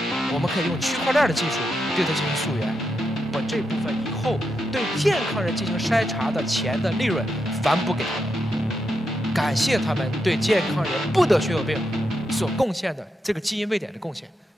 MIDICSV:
0, 0, Header, 1, 2, 480
1, 0, Start_track
1, 0, Tempo, 358209
1, 1111, Time_signature, 4, 2, 24, 8
1, 16917, End_track
2, 0, Start_track
2, 0, Title_t, "Distorted electric guitar"
2, 0, Program_c, 0, 30
2, 0, Note_on_c, 0, 46, 94
2, 0, Note_on_c, 0, 53, 92
2, 0, Note_on_c, 0, 58, 101
2, 144, Note_off_c, 0, 46, 0
2, 150, Note_off_c, 0, 53, 0
2, 151, Note_off_c, 0, 58, 0
2, 153, Note_on_c, 0, 48, 91
2, 156, Note_on_c, 0, 55, 94
2, 163, Note_on_c, 0, 60, 95
2, 386, Note_off_c, 0, 48, 0
2, 387, Note_off_c, 0, 55, 0
2, 391, Note_off_c, 0, 60, 0
2, 398, Note_on_c, 0, 41, 65
2, 403, Note_on_c, 0, 48, 82
2, 587, Note_off_c, 0, 41, 0
2, 589, Note_off_c, 0, 48, 0
2, 638, Note_on_c, 0, 51, 94
2, 647, Note_on_c, 0, 58, 89
2, 650, Note_on_c, 0, 63, 102
2, 867, Note_off_c, 0, 51, 0
2, 872, Note_off_c, 0, 58, 0
2, 872, Note_on_c, 0, 41, 66
2, 873, Note_off_c, 0, 63, 0
2, 878, Note_on_c, 0, 48, 74
2, 1063, Note_off_c, 0, 41, 0
2, 1066, Note_off_c, 0, 48, 0
2, 1101, Note_on_c, 0, 41, 93
2, 1110, Note_on_c, 0, 48, 97
2, 1114, Note_on_c, 0, 53, 98
2, 1326, Note_off_c, 0, 41, 0
2, 1337, Note_off_c, 0, 48, 0
2, 1343, Note_on_c, 0, 41, 88
2, 1345, Note_off_c, 0, 53, 0
2, 1353, Note_on_c, 0, 48, 98
2, 1360, Note_on_c, 0, 53, 101
2, 1573, Note_off_c, 0, 41, 0
2, 1580, Note_off_c, 0, 48, 0
2, 1587, Note_off_c, 0, 53, 0
2, 1589, Note_on_c, 0, 41, 58
2, 1596, Note_on_c, 0, 48, 64
2, 1780, Note_off_c, 0, 41, 0
2, 1784, Note_off_c, 0, 48, 0
2, 1831, Note_on_c, 0, 46, 85
2, 1842, Note_on_c, 0, 53, 98
2, 1845, Note_on_c, 0, 58, 102
2, 2042, Note_off_c, 0, 46, 0
2, 2050, Note_off_c, 0, 53, 0
2, 2058, Note_on_c, 0, 46, 96
2, 2059, Note_off_c, 0, 58, 0
2, 2066, Note_on_c, 0, 53, 92
2, 2075, Note_on_c, 0, 58, 105
2, 2284, Note_off_c, 0, 46, 0
2, 2288, Note_off_c, 0, 53, 0
2, 2289, Note_on_c, 0, 48, 95
2, 2293, Note_on_c, 0, 55, 104
2, 2298, Note_off_c, 0, 58, 0
2, 2303, Note_on_c, 0, 60, 96
2, 2527, Note_off_c, 0, 48, 0
2, 2532, Note_on_c, 0, 41, 93
2, 2533, Note_off_c, 0, 55, 0
2, 2538, Note_off_c, 0, 60, 0
2, 2543, Note_on_c, 0, 48, 98
2, 2545, Note_on_c, 0, 53, 104
2, 2758, Note_off_c, 0, 41, 0
2, 2764, Note_on_c, 0, 43, 85
2, 2770, Note_off_c, 0, 48, 0
2, 2770, Note_off_c, 0, 53, 0
2, 2775, Note_on_c, 0, 50, 101
2, 2776, Note_on_c, 0, 55, 96
2, 3008, Note_off_c, 0, 43, 0
2, 3013, Note_off_c, 0, 50, 0
2, 3014, Note_off_c, 0, 55, 0
2, 3017, Note_on_c, 0, 38, 85
2, 3021, Note_on_c, 0, 45, 83
2, 3027, Note_on_c, 0, 50, 94
2, 3243, Note_off_c, 0, 38, 0
2, 3245, Note_off_c, 0, 45, 0
2, 3252, Note_off_c, 0, 50, 0
2, 3259, Note_on_c, 0, 38, 69
2, 3261, Note_on_c, 0, 45, 76
2, 3479, Note_off_c, 0, 38, 0
2, 3480, Note_off_c, 0, 45, 0
2, 3502, Note_on_c, 0, 38, 68
2, 3506, Note_on_c, 0, 45, 75
2, 3720, Note_off_c, 0, 38, 0
2, 3722, Note_off_c, 0, 45, 0
2, 3746, Note_on_c, 0, 38, 68
2, 3746, Note_on_c, 0, 45, 69
2, 3962, Note_off_c, 0, 38, 0
2, 3962, Note_off_c, 0, 45, 0
2, 3998, Note_on_c, 0, 45, 84
2, 4000, Note_on_c, 0, 38, 71
2, 4208, Note_off_c, 0, 45, 0
2, 4209, Note_off_c, 0, 38, 0
2, 4235, Note_on_c, 0, 38, 69
2, 4237, Note_on_c, 0, 45, 79
2, 4447, Note_off_c, 0, 38, 0
2, 4448, Note_off_c, 0, 45, 0
2, 4474, Note_on_c, 0, 38, 77
2, 4490, Note_on_c, 0, 45, 87
2, 4686, Note_off_c, 0, 38, 0
2, 4694, Note_off_c, 0, 45, 0
2, 4714, Note_on_c, 0, 38, 73
2, 4716, Note_on_c, 0, 45, 81
2, 4926, Note_off_c, 0, 38, 0
2, 4927, Note_off_c, 0, 45, 0
2, 4957, Note_on_c, 0, 38, 63
2, 4964, Note_on_c, 0, 45, 81
2, 5168, Note_off_c, 0, 38, 0
2, 5171, Note_off_c, 0, 45, 0
2, 5198, Note_on_c, 0, 38, 67
2, 5203, Note_on_c, 0, 45, 77
2, 5409, Note_off_c, 0, 38, 0
2, 5411, Note_off_c, 0, 45, 0
2, 5435, Note_on_c, 0, 38, 70
2, 5437, Note_on_c, 0, 45, 78
2, 5647, Note_off_c, 0, 38, 0
2, 5648, Note_off_c, 0, 45, 0
2, 5675, Note_on_c, 0, 38, 76
2, 5684, Note_on_c, 0, 45, 71
2, 5888, Note_off_c, 0, 38, 0
2, 5892, Note_off_c, 0, 45, 0
2, 5911, Note_on_c, 0, 38, 71
2, 5913, Note_on_c, 0, 45, 77
2, 6125, Note_off_c, 0, 38, 0
2, 6127, Note_off_c, 0, 45, 0
2, 6143, Note_on_c, 0, 38, 74
2, 6152, Note_on_c, 0, 45, 69
2, 6362, Note_off_c, 0, 38, 0
2, 6366, Note_off_c, 0, 45, 0
2, 6375, Note_on_c, 0, 43, 90
2, 6378, Note_on_c, 0, 50, 101
2, 6389, Note_on_c, 0, 55, 103
2, 6596, Note_off_c, 0, 43, 0
2, 6604, Note_off_c, 0, 50, 0
2, 6612, Note_on_c, 0, 43, 66
2, 6614, Note_off_c, 0, 55, 0
2, 6620, Note_on_c, 0, 50, 83
2, 6836, Note_off_c, 0, 43, 0
2, 6840, Note_off_c, 0, 50, 0
2, 6857, Note_on_c, 0, 38, 86
2, 6864, Note_on_c, 0, 45, 81
2, 6868, Note_on_c, 0, 50, 89
2, 7089, Note_off_c, 0, 38, 0
2, 7092, Note_off_c, 0, 45, 0
2, 7094, Note_off_c, 0, 50, 0
2, 7107, Note_on_c, 0, 38, 70
2, 7111, Note_on_c, 0, 45, 72
2, 7324, Note_off_c, 0, 38, 0
2, 7326, Note_off_c, 0, 45, 0
2, 7344, Note_on_c, 0, 38, 65
2, 7350, Note_on_c, 0, 45, 81
2, 7563, Note_off_c, 0, 38, 0
2, 7566, Note_off_c, 0, 45, 0
2, 7593, Note_on_c, 0, 38, 64
2, 7599, Note_on_c, 0, 45, 69
2, 7808, Note_off_c, 0, 38, 0
2, 7810, Note_off_c, 0, 45, 0
2, 7830, Note_on_c, 0, 38, 72
2, 7833, Note_on_c, 0, 45, 83
2, 8043, Note_off_c, 0, 38, 0
2, 8048, Note_off_c, 0, 45, 0
2, 8059, Note_on_c, 0, 38, 79
2, 8069, Note_on_c, 0, 45, 75
2, 8281, Note_off_c, 0, 38, 0
2, 8285, Note_off_c, 0, 45, 0
2, 8319, Note_on_c, 0, 38, 78
2, 8319, Note_on_c, 0, 45, 76
2, 8530, Note_off_c, 0, 45, 0
2, 8531, Note_off_c, 0, 38, 0
2, 8553, Note_on_c, 0, 38, 67
2, 8557, Note_on_c, 0, 45, 80
2, 8768, Note_off_c, 0, 38, 0
2, 8770, Note_off_c, 0, 45, 0
2, 8786, Note_on_c, 0, 38, 73
2, 8791, Note_on_c, 0, 45, 82
2, 9001, Note_off_c, 0, 38, 0
2, 9007, Note_off_c, 0, 45, 0
2, 9017, Note_on_c, 0, 38, 68
2, 9023, Note_on_c, 0, 45, 78
2, 9240, Note_off_c, 0, 38, 0
2, 9243, Note_off_c, 0, 45, 0
2, 9266, Note_on_c, 0, 38, 62
2, 9273, Note_on_c, 0, 45, 76
2, 9485, Note_off_c, 0, 38, 0
2, 9488, Note_off_c, 0, 45, 0
2, 9513, Note_on_c, 0, 38, 72
2, 9519, Note_on_c, 0, 45, 76
2, 9728, Note_off_c, 0, 38, 0
2, 9731, Note_off_c, 0, 45, 0
2, 9751, Note_on_c, 0, 38, 76
2, 9759, Note_on_c, 0, 45, 83
2, 9967, Note_off_c, 0, 38, 0
2, 9971, Note_off_c, 0, 45, 0
2, 9994, Note_on_c, 0, 38, 65
2, 9995, Note_on_c, 0, 45, 80
2, 10209, Note_off_c, 0, 38, 0
2, 10209, Note_off_c, 0, 45, 0
2, 10234, Note_on_c, 0, 46, 87
2, 10236, Note_on_c, 0, 39, 91
2, 10241, Note_on_c, 0, 51, 93
2, 10448, Note_off_c, 0, 39, 0
2, 10453, Note_off_c, 0, 46, 0
2, 10462, Note_off_c, 0, 51, 0
2, 10464, Note_on_c, 0, 39, 67
2, 10469, Note_on_c, 0, 46, 85
2, 10684, Note_off_c, 0, 39, 0
2, 10687, Note_off_c, 0, 46, 0
2, 10714, Note_on_c, 0, 38, 83
2, 10721, Note_on_c, 0, 45, 94
2, 10731, Note_on_c, 0, 50, 99
2, 10930, Note_off_c, 0, 38, 0
2, 10937, Note_off_c, 0, 45, 0
2, 10946, Note_on_c, 0, 38, 66
2, 10947, Note_off_c, 0, 50, 0
2, 10953, Note_on_c, 0, 45, 71
2, 11160, Note_off_c, 0, 38, 0
2, 11168, Note_off_c, 0, 45, 0
2, 11176, Note_on_c, 0, 38, 65
2, 11186, Note_on_c, 0, 45, 73
2, 11400, Note_off_c, 0, 38, 0
2, 11405, Note_off_c, 0, 45, 0
2, 11415, Note_on_c, 0, 38, 70
2, 11423, Note_on_c, 0, 45, 68
2, 11640, Note_off_c, 0, 38, 0
2, 11643, Note_off_c, 0, 45, 0
2, 11662, Note_on_c, 0, 38, 75
2, 11674, Note_on_c, 0, 45, 81
2, 11883, Note_off_c, 0, 38, 0
2, 11889, Note_off_c, 0, 45, 0
2, 11906, Note_on_c, 0, 38, 74
2, 11906, Note_on_c, 0, 45, 76
2, 12125, Note_off_c, 0, 38, 0
2, 12125, Note_off_c, 0, 45, 0
2, 12149, Note_on_c, 0, 38, 70
2, 12154, Note_on_c, 0, 45, 85
2, 12367, Note_off_c, 0, 38, 0
2, 12369, Note_off_c, 0, 45, 0
2, 12381, Note_on_c, 0, 38, 72
2, 12387, Note_on_c, 0, 45, 82
2, 12603, Note_off_c, 0, 38, 0
2, 12606, Note_off_c, 0, 45, 0
2, 12619, Note_on_c, 0, 38, 70
2, 12629, Note_on_c, 0, 45, 74
2, 12842, Note_off_c, 0, 38, 0
2, 12847, Note_off_c, 0, 45, 0
2, 12874, Note_on_c, 0, 38, 75
2, 12875, Note_on_c, 0, 45, 79
2, 13089, Note_off_c, 0, 38, 0
2, 13090, Note_off_c, 0, 45, 0
2, 13109, Note_on_c, 0, 38, 62
2, 13115, Note_on_c, 0, 45, 71
2, 13327, Note_off_c, 0, 38, 0
2, 13330, Note_off_c, 0, 45, 0
2, 13354, Note_on_c, 0, 38, 75
2, 13357, Note_on_c, 0, 45, 76
2, 13566, Note_off_c, 0, 38, 0
2, 13571, Note_off_c, 0, 45, 0
2, 13582, Note_on_c, 0, 38, 71
2, 13585, Note_on_c, 0, 45, 87
2, 13803, Note_off_c, 0, 38, 0
2, 13805, Note_off_c, 0, 45, 0
2, 13822, Note_on_c, 0, 38, 76
2, 13828, Note_on_c, 0, 45, 75
2, 14043, Note_off_c, 0, 38, 0
2, 14046, Note_off_c, 0, 45, 0
2, 14061, Note_on_c, 0, 43, 86
2, 14068, Note_on_c, 0, 50, 96
2, 14070, Note_on_c, 0, 55, 109
2, 14292, Note_off_c, 0, 43, 0
2, 14296, Note_off_c, 0, 50, 0
2, 14297, Note_off_c, 0, 55, 0
2, 14316, Note_on_c, 0, 43, 68
2, 14320, Note_on_c, 0, 50, 78
2, 14530, Note_off_c, 0, 43, 0
2, 14532, Note_off_c, 0, 50, 0
2, 14536, Note_on_c, 0, 38, 87
2, 14539, Note_on_c, 0, 45, 100
2, 14556, Note_on_c, 0, 50, 100
2, 14764, Note_off_c, 0, 38, 0
2, 14772, Note_off_c, 0, 45, 0
2, 14780, Note_off_c, 0, 50, 0
2, 14780, Note_on_c, 0, 38, 70
2, 14790, Note_on_c, 0, 45, 76
2, 15003, Note_off_c, 0, 38, 0
2, 15007, Note_off_c, 0, 45, 0
2, 15026, Note_on_c, 0, 38, 78
2, 15028, Note_on_c, 0, 45, 73
2, 15246, Note_off_c, 0, 38, 0
2, 15247, Note_off_c, 0, 45, 0
2, 15264, Note_on_c, 0, 38, 68
2, 15277, Note_on_c, 0, 45, 83
2, 15485, Note_off_c, 0, 38, 0
2, 15491, Note_off_c, 0, 45, 0
2, 15507, Note_on_c, 0, 38, 77
2, 15510, Note_on_c, 0, 45, 86
2, 15726, Note_off_c, 0, 38, 0
2, 15728, Note_off_c, 0, 45, 0
2, 15753, Note_on_c, 0, 38, 71
2, 15758, Note_on_c, 0, 45, 77
2, 15969, Note_off_c, 0, 38, 0
2, 15971, Note_off_c, 0, 45, 0
2, 15994, Note_on_c, 0, 38, 69
2, 15997, Note_on_c, 0, 45, 77
2, 16209, Note_off_c, 0, 38, 0
2, 16211, Note_off_c, 0, 45, 0
2, 16226, Note_on_c, 0, 38, 76
2, 16228, Note_on_c, 0, 45, 83
2, 16446, Note_off_c, 0, 38, 0
2, 16447, Note_off_c, 0, 45, 0
2, 16472, Note_on_c, 0, 38, 71
2, 16477, Note_on_c, 0, 45, 79
2, 16689, Note_off_c, 0, 38, 0
2, 16691, Note_off_c, 0, 45, 0
2, 16708, Note_on_c, 0, 38, 63
2, 16714, Note_on_c, 0, 45, 72
2, 16917, Note_off_c, 0, 38, 0
2, 16917, Note_off_c, 0, 45, 0
2, 16917, End_track
0, 0, End_of_file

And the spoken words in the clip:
我们可以用区块链的技术对它进行溯源。把这部分以后对健康人进行筛查的钱的利润反补给他们，感谢他们对健康人不得血友病所贡献的这个基因位点的贡献，